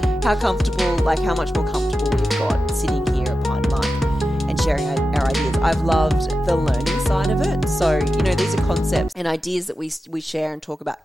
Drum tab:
HH |x-----------x-----------x-----------x---x---x---x-----------x-----------x-----------x-----------|x-----------o-----------x---x---x---x---x---x---x-----------x-----------x-----------x-----------|x-----------x-----------x-----------x---x---x---x-----------x-----------x-----------x-----------|x-----------o-----------x-----------x--x--x--x--x-----------x-----------x-----------x-----------|
CP |------------------------------------------------x-----------------------------------------------|------------------------------------------------x-----------------------------------------------|------------------------------------------------x-----------------------------------------------|------------------------------------------------x-----------------------------------------------|
SD |------------------------------------------------o-----------------------------------------------|------------------------------------------------o-----------------------------------------------|------------------------------------------------o-----------------------------------------------|------------------------------------------------o-----------------------------------------------|
BD |o-----------------------------------o-----------------------o-----------------------------------|o-----------------------------------o-----------------------o-----------------------o-----------|o-----------------------------------o-----------------------o-----------------------------------|o-----------------------------------o-----------------------o-----------------------o-----------|

HH |x-----------x-----------x-----------x---x---x---x-----------x-----------x-----------x-----------|x-----------o-----------x---x---x---x---x---x---x-----------x-----------x-----------x-----------|
CP |------------------------------------------------x-----------------------------------------------|------------------------------------------------x-----------------------------------------------|
SD |------------------------------------------------o-----------------------------------------------|------------------------------------------------o-----------------------------------------------|
BD |o-----------------------------------o-----------------------o-----------------------------------|o-----------------------------------o-----------------------o-----------------------o-----------|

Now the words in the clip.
how comfortable like how much more comfortable we have got sitting here behind a mic and sharing our, our, ideas. I've loved the learning side of it. So, you know, these are concepts and ideas that we, we share and talk about